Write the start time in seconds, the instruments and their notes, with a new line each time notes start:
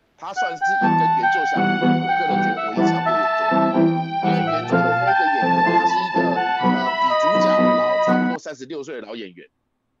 0.37 bandoneon F#5
0.61 bandoneon G5
0.81 double bass E2, nylon-string guitar B2 E3 G3 B3 F#4, violin section F#5, bandoneon A5
1.23 bandoneon G5
1.55 double bass B1, nylon-string guitar B2 E3 G3 B3 F#4
1.59 bandoneon F#5
1.81 double bass E2, nylon-string guitar B2 E3 G3 B3 F#4
2.08 bandoneon G5
2.29 double bass B1, nylon-string guitar B2 E3 G3 B3 F#4
2.57 bandoneon E5
2.76 double bass E2, nylon-string guitar C3 E3 G3 C4 E4, violin section A5
2.81 bandoneon F#5
3.06 bandoneon E5
3.50 double bass E2, nylon-string guitar C3 E3 G3 C4 E4
3.73 double bass E2, nylon-string guitar C3 E3 G3 C4 E4, violin section G5
4.22 double bass E2, nylon-string guitar C3 E3 G3 C4 E4, bandoneon F#5
4.47 bandoneon E5
4.67 double bass F2, nylon-string guitar C3 F3 A3 C4, violin section A5
4.72 nylon-string guitar F4, bandoneon F5
5.07 bandoneon G5
5.41 double bass C2, nylon-string guitar C3 F3 A3 C4 F4, bandoneon A5
5.65 double bass F2, nylon-string guitar C3 F3 A3 C4 F4, bandoneon C6
5.89 bandoneon B5
6.13 double bass C2, nylon-string guitar C3 F3 A3 C4 F4, bandoneon A5
6.36 bandoneon F#5
6.60 double bass B1, nylon-string guitar B2 F#3 B3 D#4, violin section B5
6.64 nylon-string guitar F#4
6.86 bandoneon E5
7.10 bandoneon D#5
7.33 double bass F#1, nylon-string guitar B2 F#3 B3 D#4 F#4
7.57 double bass B1, nylon-string guitar B2 F#3 B3 D#4 F#4, violin section B5
8.06 double bass F#1, nylon-string guitar B2 F#3 B3 D#4 F#4, bandoneon F#5